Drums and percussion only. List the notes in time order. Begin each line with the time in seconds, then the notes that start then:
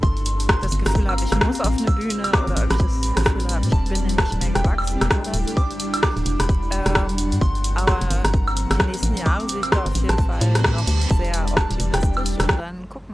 0.03 kick, shaker
0.17 closed hi-hat, shaker
0.26 closed hi-hat, shaker
0.40 closed hi-hat, shaker
0.49 kick, cross-stick, shaker
0.62 closed hi-hat, shaker
0.71 closed hi-hat, shaker
0.86 cross-stick, closed hi-hat, shaker
0.95 kick, shaker
1.09 high woodblock, shaker
1.18 closed hi-hat, shaker
1.32 cross-stick, closed hi-hat, high woodblock, shaker
1.41 kick, cross-stick, shaker
1.55 closed hi-hat, shaker
1.64 closed hi-hat, shaker
1.78 closed hi-hat, shaker
1.87 kick, shaker
2.01 closed hi-hat, shaker
2.10 closed hi-hat, shaker
2.24 closed hi-hat, high woodblock, shaker
2.33 kick, cross-stick, shaker
2.47 closed hi-hat, shaker
2.57 closed hi-hat, shaker
2.70 cross-stick, closed hi-hat, shaker
2.80 kick, shaker
2.93 shaker
3.03 closed hi-hat, shaker
3.17 cross-stick, closed hi-hat, shaker
3.26 kick, cross-stick, shaker
3.39 closed hi-hat, shaker
3.49 closed hi-hat, shaker
3.63 closed hi-hat, shaker
3.72 kick, shaker
3.86 closed hi-hat, shaker
3.95 closed hi-hat, shaker
4.09 closed hi-hat, shaker
4.18 kick, cross-stick, shaker
4.32 closed hi-hat, shaker
4.41 closed hi-hat, shaker
4.55 cross-stick, closed hi-hat, shaker
4.64 kick, shaker
4.78 high woodblock, shaker
4.87 closed hi-hat, shaker
5.01 cross-stick, closed hi-hat, high woodblock, shaker
5.11 kick, cross-stick, shaker
5.24 closed hi-hat, shaker
5.34 closed hi-hat, shaker
5.47 closed hi-hat, shaker
5.57 kick, shaker
5.71 closed hi-hat, shaker
5.80 closed hi-hat, shaker
5.94 closed hi-hat, high woodblock, shaker
6.03 kick, cross-stick, shaker
6.17 closed hi-hat, shaker
6.26 closed hi-hat, shaker
6.40 cross-stick, closed hi-hat, shaker
6.49 kick, shaker
6.63 shaker
6.72 closed hi-hat, shaker
6.86 cross-stick, closed hi-hat, shaker
6.95 kick, cross-stick, shaker
7.09 closed hi-hat, shaker
7.18 closed hi-hat, shaker
7.32 closed hi-hat, shaker
7.41 kick, shaker
7.55 closed hi-hat, shaker
7.64 closed hi-hat, shaker
7.78 closed hi-hat, shaker
7.87 kick, cross-stick, shaker
8.01 closed hi-hat, shaker
8.11 closed hi-hat, shaker
8.25 cross-stick, closed hi-hat, shaker
8.33 kick, shaker
8.47 high woodblock, shaker
8.57 closed hi-hat, shaker
8.71 cross-stick, closed hi-hat, high woodblock, shaker
8.80 kick, cross-stick, shaker
8.93 closed hi-hat, shaker
9.03 closed hi-hat, shaker
9.17 closed hi-hat, shaker
9.26 kick, shaker
9.40 closed hi-hat, shaker
9.49 closed hi-hat, shaker
9.63 closed hi-hat, high woodblock, shaker
9.72 kick, cross-stick, shaker
9.86 closed hi-hat, shaker
9.95 closed hi-hat, shaker
10.09 cross-stick, closed hi-hat, shaker
10.18 kick, shaker
10.32 shaker
10.41 closed hi-hat, shaker
10.55 cross-stick, closed hi-hat, shaker
10.64 kick, cross-stick, shaker
10.78 closed hi-hat, shaker
10.87 closed hi-hat, shaker
11.01 closed hi-hat, shaker
11.10 kick, shaker
11.24 closed hi-hat, shaker
11.34 closed hi-hat, shaker
11.48 closed hi-hat, shaker
11.57 kick, cross-stick, shaker
11.71 closed hi-hat, shaker
11.80 closed hi-hat, shaker
11.94 cross-stick, closed hi-hat, shaker
12.03 kick, shaker
12.17 high woodblock, shaker
12.26 closed hi-hat, shaker
12.40 cross-stick, closed hi-hat, high woodblock, shaker
12.49 kick, cross-stick, shaker